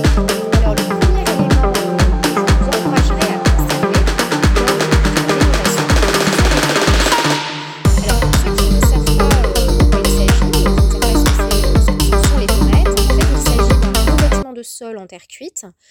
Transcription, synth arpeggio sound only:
0.05 D3
0.17 G3
0.29 G3
0.53 A3
0.66 D3
0.78 D3
0.90 G3
1.02 G3
1.26 A3
1.39 D3
1.51 D3
1.63 G3
1.75 G3
1.99 A3
2.12 D3
2.24 D3
2.36 G3
2.48 G3
2.73 A3
2.85 D3
2.97 D3
3.10 G3
3.22 G3
3.46 A3
3.58 D3
3.70 D3
3.83 G3
3.95 G3
4.19 A#3
4.32 D3
4.44 D3
4.56 G3
4.68 G3
4.92 A#3
5.05 D3
5.17 D3
5.29 G3
5.41 G3
5.66 A#3
5.78 D3
5.90 D3
6.02 G3
6.14 G3
6.39 A#3
6.51 D3
6.63 D3
6.76 G3
6.88 G3
7.12 A#4
7.25 D3
7.85 G3
8.10 A#3
8.22 D3
8.34 D3
8.46 G3
8.58 G3
8.83 A#3
8.95 D3
9.07 D3
9.20 G3
9.31 G3
9.56 A#3
9.68 D3
9.80 D3
9.93 G3
10.04 G3
10.29 A#3
10.42 D3
10.53 D3
10.66 G3
10.78 G3
11.02 A#3
11.15 D3
11.27 D3
11.39 G3
11.51 G3
11.75 A3
11.88 D3
12.00 D3
12.12 G3
12.24 G3
12.49 A3
12.61 D3
12.73 D3
12.86 G3
12.97 G3
13.22 A3
13.34 D3
13.46 D3
13.59 G3
13.70 G3
13.95 A3
14.07 D3
14.19 D3
14.32 G3

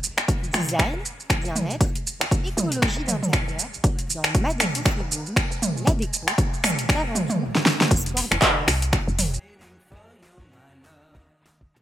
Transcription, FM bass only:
0.17 F1
0.53 C2
0.94 F1
1.44 F1
2.20 F1
2.57 C2
2.97 F1
3.48 F1
4.24 D#1
4.61 A#1
5.00 D#1
5.51 D#1
6.27 D#1
6.64 A#1
7.04 D#1
7.91 F1
8.31 F1
8.67 C2
9.07 F1

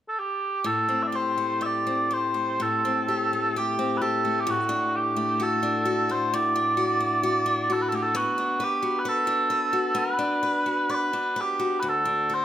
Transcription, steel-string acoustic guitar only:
0.64 A2
0.89 C4
1.12 G4
1.38 A3
1.61 G4
1.87 C4
2.11 G4
2.34 A3
2.60 A2
2.85 C4
3.08 G4
3.33 A3
3.56 G4
3.79 C4
4.02 G4
4.25 A3
4.47 A2
4.69 D4
5.16 A3
5.40 F#4
5.63 D4
5.85 F#4
6.09 A3
6.34 A2
6.56 D4
6.77 F#4
7.00 A3
7.23 F#4
7.46 D4
7.70 F#4
7.92 A3
8.15 B3
8.38 D4
8.60 B4
8.82 F#4
9.05 B4
9.27 D4
9.50 B4
9.73 F#4
9.95 B3
10.19 D4
10.43 B4
10.66 F#4
10.89 B4
11.13 D4
11.36 B4
11.59 F#4
11.82 D2
12.05 D4
12.29 F#4

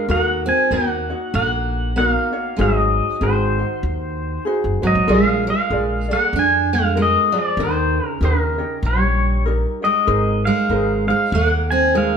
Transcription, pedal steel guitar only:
0.11 F#5
0.49 G#5
0.74 F#5
1.35 F#5
1.98 F#5
2.09 F5
2.61 D#5
3.23 C5
4.87 D#5
5.13 F5
5.50 F5
6.13 F#5
6.39 G#5
6.75 F5
7.02 D#5
7.39 D5
7.63 C5
8.06 A#4
8.25 A#4
8.87 C#5
9.84 D#5
10.45 F5
11.08 F5
11.34 F#5
11.71 G#5
11.97 F5

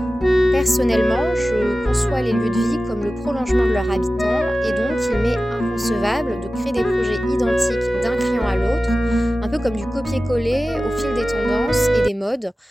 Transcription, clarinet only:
0.21 F#4
0.92 C#5
1.16 B4
1.63 A#4
1.86 G#4
2.09 F#4
2.32 F4
3.48 F#4
4.19 D#5
4.42 C#5
4.90 B4
5.13 A#4
5.37 G#4
5.61 F4
6.77 F#4
6.85 G#4
6.91 F#4
7.46 C#5
7.70 B4
8.41 A#4
10.67 A#4
10.75 G#4
11.21 A#4
11.68 B4

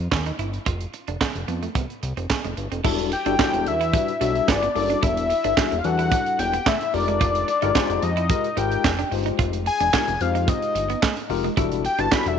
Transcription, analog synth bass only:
0.12 D#2
0.39 G1
0.66 F1
1.08 F1
1.35 F1
1.48 F2
1.75 C2
2.03 C2
2.17 F1
2.45 F1
2.58 G1
2.72 F1
2.84 E1
3.26 G1
3.54 E1
3.66 E2
4.21 B1
4.48 G1
4.76 F#1
5.03 E1
5.45 G1
5.72 E1
5.85 E2
6.39 E1
6.94 F1
7.63 G1
7.90 F1
8.03 F2
8.57 G#1
8.84 F1
9.12 G1
9.39 F1
9.81 E1
10.08 F1
10.21 F2
10.75 G1
11.30 F1
11.57 E1
11.99 G1
12.26 E1

